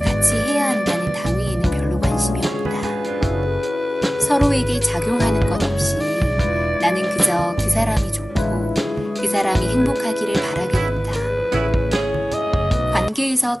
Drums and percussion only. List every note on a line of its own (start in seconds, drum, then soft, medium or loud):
0.06 kick loud
0.06 closed hi-hat medium
0.06 muted conga soft
0.06 low conga medium
0.30 snare soft
0.48 closed hi-hat soft
0.69 snare soft
0.86 snare medium
0.86 closed hi-hat medium
0.86 high conga soft
1.07 muted conga soft
1.07 high conga medium
1.25 closed hi-hat medium
1.25 low conga medium
1.47 high conga medium
1.64 kick medium
1.64 closed hi-hat medium
2.03 kick medium
2.03 closed hi-hat medium
2.03 high conga medium
2.42 snare loud
2.42 closed hi-hat medium
2.42 high conga medium
2.65 muted conga soft
2.65 high conga medium
2.83 closed hi-hat medium
2.83 low conga medium
3.04 closed hi-hat soft
3.22 kick loud
3.22 closed hi-hat medium
3.22 low conga medium
3.43 muted conga soft
3.63 closed hi-hat medium
4.01 snare loud
4.01 closed hi-hat medium
4.01 high conga soft
4.22 high conga medium
4.41 kick medium
4.41 closed hi-hat medium
4.41 low conga medium
4.63 high conga medium
4.81 closed hi-hat medium
5.03 muted conga soft
5.20 closed hi-hat medium
5.20 high conga medium
5.42 kick medium
5.60 snare loud
5.60 closed hi-hat medium
5.60 muted conga soft
5.60 high conga medium
5.81 high conga medium
5.98 open hi-hat soft
5.98 low conga medium
6.22 kick loud
6.39 kick loud
6.39 closed hi-hat medium
6.39 muted conga soft
6.39 low conga medium
6.80 closed hi-hat soft
7.02 snare soft
7.18 snare loud
7.18 closed hi-hat medium
7.18 muted conga soft
7.18 high conga soft
7.39 muted conga soft
7.39 high conga medium
7.58 closed hi-hat medium
7.58 low conga medium
7.79 high conga medium
7.97 kick medium
7.97 closed hi-hat medium
7.97 muted conga soft
8.18 muted conga soft
8.35 kick medium
8.35 closed hi-hat medium
8.35 high conga medium
8.75 snare loud
8.75 closed hi-hat medium
8.75 muted conga soft
8.75 high conga medium
8.97 high conga medium
9.15 closed hi-hat medium
9.36 closed hi-hat medium
9.55 kick loud
9.55 closed hi-hat medium
9.55 low conga medium
9.76 muted conga soft
9.95 closed hi-hat medium
10.34 snare loud
10.34 closed hi-hat medium
10.34 muted conga soft
10.34 high conga soft
10.56 muted conga soft
10.56 high conga medium
10.74 kick medium
10.74 closed hi-hat medium
10.74 low conga medium
10.96 high conga medium
11.13 closed hi-hat medium
11.13 muted conga soft
11.52 closed hi-hat medium
11.52 high conga medium
11.74 kick medium
11.91 snare loud
11.91 closed hi-hat medium
11.91 muted conga soft
11.91 high conga medium
12.14 muted conga soft
12.14 high conga medium
12.31 closed hi-hat medium
12.31 low conga medium
12.54 kick medium
12.71 kick loud
12.71 closed hi-hat medium
12.71 muted conga soft
12.71 low conga medium
12.94 snare soft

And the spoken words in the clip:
같이 해야 한다는 당위에는 별로 관심이 없다. 서로에게 작용하는 것 없이 나는 그저 그 사람이 좋고, 그 사람이 행복하기를 바라게 된다. 관계에서